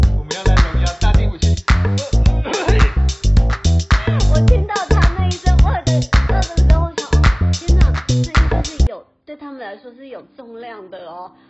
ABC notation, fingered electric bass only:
X:1
M:4/4
L:1/16
Q:"Swing 16ths" 1/4=108
K:Ddor
V:1 name="Fingered electric bass" clef=bass
z3 G,,, z B,,, z F,,, G,,, z E,, z F,, G,, z A,,, | A,,, z2 A,,, z C,, z G,,, A,,, z E,, z2 A,, G,,, A,, | D,, z2 D,, z F,, z C,, D,, z B,, z C,, A,,, z C,, | D,, z2 D,, z F,, z C,, z2 B,, z C,, A,,, z C,, |]